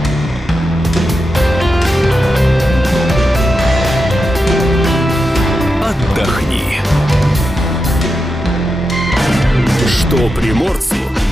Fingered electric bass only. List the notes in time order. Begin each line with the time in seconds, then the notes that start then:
Already playing: D1
0.28 B0
0.49 E1
1.37 F1
2.04 C1
2.71 B0
2.92 E1
3.16 B0
3.38 B0
3.59 B0
4.26 B0
4.49 E1
5.14 B0
5.36 D1
5.60 B0
6.03 C1
6.25 B0
6.91 D1
7.36 B0
7.57 E1
8.46 F1
9.12 C1
9.78 B0
10.01 E1
10.23 B0
10.46 B0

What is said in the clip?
другое. Отдохни. Что приморцу